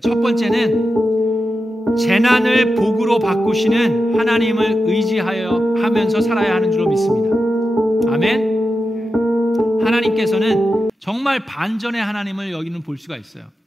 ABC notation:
X:1
M:4/4
L:1/8
Q:1/4=132
K:Gm
V:1 name="Grand piano"
[B,B]2 [A,A] [B,B] [A,A]4 | [B,B]2 [A,A] [B,B] [A,A]2 [G,G] [A,A] | [B,B]2 [A,A] [B,B] [A,A]4 | [B,B]2 [A,A] [B,B] [A,A]2 [G,G] [A,A] |
[B,B]2 [A,A] [B,B] [A,A]4 | [B,B]2 [A,A] [B,B] [A,A]2 [G,G] [A,A] |]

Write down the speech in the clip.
첫 번째는 재난을 복으로 바꾸시는 하나님을 의지하여 하면서 살아야 하는 줄로 믿습니다. 아멘. 하나님께서는 정말 반전의 하나님을 여기는 볼 수가 있어요.